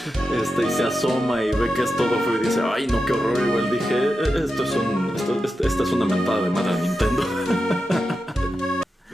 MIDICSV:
0, 0, Header, 1, 5, 480
1, 0, Start_track
1, 0, Key_signature, 6, "major"
1, 0, Tempo, 455927
1, 161, Time_signature, 3, 2, 24, 8
1, 9299, End_track
2, 0, Start_track
2, 0, Title_t, "Accordion"
2, 0, Program_c, 0, 21
2, 168, Note_on_c, 0, 73, 87
2, 648, Note_on_c, 0, 75, 105
2, 664, Note_off_c, 0, 73, 0
2, 1116, Note_off_c, 0, 75, 0
2, 1132, Note_on_c, 0, 75, 80
2, 1578, Note_off_c, 0, 75, 0
2, 1608, Note_on_c, 0, 73, 93
2, 2087, Note_on_c, 0, 70, 110
2, 2105, Note_off_c, 0, 73, 0
2, 2558, Note_off_c, 0, 70, 0
2, 2574, Note_on_c, 0, 70, 75
2, 2910, Note_off_c, 0, 70, 0
2, 3040, Note_on_c, 0, 73, 96
2, 3487, Note_off_c, 0, 73, 0
2, 3528, Note_on_c, 0, 75, 107
2, 3990, Note_off_c, 0, 75, 0
2, 4005, Note_on_c, 0, 75, 86
2, 4476, Note_on_c, 0, 77, 87
2, 4496, Note_off_c, 0, 75, 0
2, 4589, Note_off_c, 0, 77, 0
2, 4734, Note_on_c, 0, 75, 97
2, 4944, Note_off_c, 0, 75, 0
2, 4963, Note_on_c, 0, 73, 87
2, 5210, Note_on_c, 0, 70, 71
2, 5218, Note_off_c, 0, 73, 0
2, 5424, Note_off_c, 0, 70, 0
2, 5442, Note_on_c, 0, 68, 66
2, 5784, Note_off_c, 0, 68, 0
2, 5929, Note_on_c, 0, 73, 79
2, 6377, Note_off_c, 0, 73, 0
2, 6417, Note_on_c, 0, 75, 100
2, 6861, Note_off_c, 0, 75, 0
2, 6890, Note_on_c, 0, 75, 79
2, 7364, Note_on_c, 0, 73, 96
2, 7384, Note_off_c, 0, 75, 0
2, 7621, Note_on_c, 0, 71, 84
2, 7624, Note_off_c, 0, 73, 0
2, 7833, Note_off_c, 0, 71, 0
2, 7854, Note_on_c, 0, 70, 104
2, 8293, Note_off_c, 0, 70, 0
2, 8309, Note_on_c, 0, 70, 75
2, 8651, Note_off_c, 0, 70, 0
2, 8801, Note_on_c, 0, 73, 89
2, 8912, Note_off_c, 0, 73, 0
2, 9056, Note_on_c, 0, 73, 98
2, 9287, Note_off_c, 0, 73, 0
2, 9299, End_track
3, 0, Start_track
3, 0, Title_t, "Steel-string acoustic guitar"
3, 0, Program_c, 1, 25
3, 648, Note_on_c, 1, 58, 52
3, 655, Note_on_c, 1, 61, 46
3, 661, Note_on_c, 1, 66, 51
3, 875, Note_off_c, 1, 58, 0
3, 877, Note_off_c, 1, 61, 0
3, 877, Note_off_c, 1, 66, 0
3, 1120, Note_on_c, 1, 58, 57
3, 1127, Note_on_c, 1, 61, 51
3, 1132, Note_on_c, 1, 66, 57
3, 1353, Note_off_c, 1, 58, 0
3, 1354, Note_off_c, 1, 61, 0
3, 1354, Note_off_c, 1, 66, 0
3, 2094, Note_on_c, 1, 58, 53
3, 2095, Note_on_c, 1, 61, 54
3, 2096, Note_on_c, 1, 66, 73
3, 2318, Note_off_c, 1, 61, 0
3, 2319, Note_off_c, 1, 58, 0
3, 2320, Note_off_c, 1, 66, 0
3, 2576, Note_on_c, 1, 58, 66
3, 2583, Note_on_c, 1, 61, 54
3, 2588, Note_on_c, 1, 66, 55
3, 2799, Note_off_c, 1, 58, 0
3, 2800, Note_off_c, 1, 61, 0
3, 2800, Note_off_c, 1, 66, 0
3, 3515, Note_on_c, 1, 56, 63
3, 3524, Note_on_c, 1, 61, 46
3, 3527, Note_on_c, 1, 66, 48
3, 3746, Note_off_c, 1, 56, 0
3, 3746, Note_off_c, 1, 66, 0
3, 3747, Note_off_c, 1, 61, 0
3, 4000, Note_on_c, 1, 56, 62
3, 4001, Note_on_c, 1, 61, 52
3, 4009, Note_on_c, 1, 66, 68
3, 4226, Note_off_c, 1, 56, 0
3, 4226, Note_off_c, 1, 61, 0
3, 4226, Note_off_c, 1, 66, 0
3, 4945, Note_on_c, 1, 65, 63
3, 4949, Note_on_c, 1, 56, 47
3, 4958, Note_on_c, 1, 61, 42
3, 5177, Note_off_c, 1, 65, 0
3, 5180, Note_off_c, 1, 56, 0
3, 5181, Note_off_c, 1, 61, 0
3, 5414, Note_on_c, 1, 56, 56
3, 5423, Note_on_c, 1, 61, 64
3, 5424, Note_on_c, 1, 65, 63
3, 5656, Note_off_c, 1, 56, 0
3, 5656, Note_off_c, 1, 65, 0
3, 5657, Note_off_c, 1, 61, 0
3, 6398, Note_on_c, 1, 58, 62
3, 6403, Note_on_c, 1, 66, 56
3, 6405, Note_on_c, 1, 61, 52
3, 6630, Note_off_c, 1, 58, 0
3, 6630, Note_off_c, 1, 66, 0
3, 6633, Note_off_c, 1, 61, 0
3, 6881, Note_on_c, 1, 58, 55
3, 6882, Note_on_c, 1, 61, 51
3, 6889, Note_on_c, 1, 66, 61
3, 7111, Note_off_c, 1, 61, 0
3, 7112, Note_off_c, 1, 66, 0
3, 7113, Note_off_c, 1, 58, 0
3, 7858, Note_on_c, 1, 58, 64
3, 7866, Note_on_c, 1, 66, 52
3, 7868, Note_on_c, 1, 61, 47
3, 8078, Note_off_c, 1, 58, 0
3, 8080, Note_off_c, 1, 61, 0
3, 8081, Note_off_c, 1, 66, 0
3, 8322, Note_on_c, 1, 61, 58
3, 8328, Note_on_c, 1, 58, 62
3, 8333, Note_on_c, 1, 66, 71
3, 8545, Note_off_c, 1, 61, 0
3, 8549, Note_off_c, 1, 66, 0
3, 8550, Note_off_c, 1, 58, 0
3, 9299, End_track
4, 0, Start_track
4, 0, Title_t, "Tuba"
4, 0, Program_c, 2, 58
4, 155, Note_on_c, 2, 30, 91
4, 1099, Note_off_c, 2, 30, 0
4, 1606, Note_on_c, 2, 30, 86
4, 2542, Note_off_c, 2, 30, 0
4, 3046, Note_on_c, 2, 37, 88
4, 3977, Note_off_c, 2, 37, 0
4, 4481, Note_on_c, 2, 37, 89
4, 5420, Note_off_c, 2, 37, 0
4, 5933, Note_on_c, 2, 42, 96
4, 6870, Note_off_c, 2, 42, 0
4, 7373, Note_on_c, 2, 42, 84
4, 8300, Note_off_c, 2, 42, 0
4, 8798, Note_on_c, 2, 42, 84
4, 9299, Note_off_c, 2, 42, 0
4, 9299, End_track
5, 0, Start_track
5, 0, Title_t, "Drums"
5, 150, Note_on_c, 9, 49, 64
5, 154, Note_on_c, 9, 36, 74
5, 255, Note_off_c, 9, 49, 0
5, 260, Note_off_c, 9, 36, 0
5, 411, Note_on_c, 9, 51, 28
5, 516, Note_off_c, 9, 51, 0
5, 654, Note_on_c, 9, 51, 38
5, 759, Note_off_c, 9, 51, 0
5, 1134, Note_on_c, 9, 38, 51
5, 1134, Note_on_c, 9, 51, 38
5, 1240, Note_off_c, 9, 38, 0
5, 1240, Note_off_c, 9, 51, 0
5, 1603, Note_on_c, 9, 51, 36
5, 1607, Note_on_c, 9, 36, 71
5, 1708, Note_off_c, 9, 51, 0
5, 1712, Note_off_c, 9, 36, 0
5, 1855, Note_on_c, 9, 51, 34
5, 1960, Note_off_c, 9, 51, 0
5, 2083, Note_on_c, 9, 51, 41
5, 2188, Note_off_c, 9, 51, 0
5, 2564, Note_on_c, 9, 38, 55
5, 2564, Note_on_c, 9, 51, 38
5, 2670, Note_off_c, 9, 38, 0
5, 2670, Note_off_c, 9, 51, 0
5, 3040, Note_on_c, 9, 51, 45
5, 3046, Note_on_c, 9, 36, 80
5, 3145, Note_off_c, 9, 51, 0
5, 3152, Note_off_c, 9, 36, 0
5, 3299, Note_on_c, 9, 51, 37
5, 3405, Note_off_c, 9, 51, 0
5, 3528, Note_on_c, 9, 51, 50
5, 3633, Note_off_c, 9, 51, 0
5, 4003, Note_on_c, 9, 38, 53
5, 4003, Note_on_c, 9, 51, 34
5, 4109, Note_off_c, 9, 38, 0
5, 4109, Note_off_c, 9, 51, 0
5, 4475, Note_on_c, 9, 51, 41
5, 4478, Note_on_c, 9, 36, 82
5, 4580, Note_off_c, 9, 51, 0
5, 4583, Note_off_c, 9, 36, 0
5, 4728, Note_on_c, 9, 51, 38
5, 4833, Note_off_c, 9, 51, 0
5, 4963, Note_on_c, 9, 51, 39
5, 5068, Note_off_c, 9, 51, 0
5, 5444, Note_on_c, 9, 38, 54
5, 5444, Note_on_c, 9, 51, 34
5, 5550, Note_off_c, 9, 38, 0
5, 5550, Note_off_c, 9, 51, 0
5, 5929, Note_on_c, 9, 36, 78
5, 5937, Note_on_c, 9, 51, 39
5, 6034, Note_off_c, 9, 36, 0
5, 6042, Note_off_c, 9, 51, 0
5, 6184, Note_on_c, 9, 51, 41
5, 6290, Note_off_c, 9, 51, 0
5, 6415, Note_on_c, 9, 51, 46
5, 6521, Note_off_c, 9, 51, 0
5, 6898, Note_on_c, 9, 38, 48
5, 6898, Note_on_c, 9, 51, 31
5, 7004, Note_off_c, 9, 38, 0
5, 7004, Note_off_c, 9, 51, 0
5, 7370, Note_on_c, 9, 51, 39
5, 7375, Note_on_c, 9, 36, 82
5, 7475, Note_off_c, 9, 51, 0
5, 7481, Note_off_c, 9, 36, 0
5, 7630, Note_on_c, 9, 51, 40
5, 7735, Note_off_c, 9, 51, 0
5, 7849, Note_on_c, 9, 51, 44
5, 7954, Note_off_c, 9, 51, 0
5, 8330, Note_on_c, 9, 38, 48
5, 8330, Note_on_c, 9, 51, 34
5, 8435, Note_off_c, 9, 38, 0
5, 8435, Note_off_c, 9, 51, 0
5, 8800, Note_on_c, 9, 51, 39
5, 8802, Note_on_c, 9, 36, 75
5, 8906, Note_off_c, 9, 51, 0
5, 8907, Note_off_c, 9, 36, 0
5, 9044, Note_on_c, 9, 51, 32
5, 9149, Note_off_c, 9, 51, 0
5, 9299, End_track
0, 0, End_of_file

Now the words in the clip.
este, y se asoma y ve que es todo feo y dice, ay, no, qué horror, igual dije, e, esto es un, esto, este, esta es una mentada de madre Nintendo.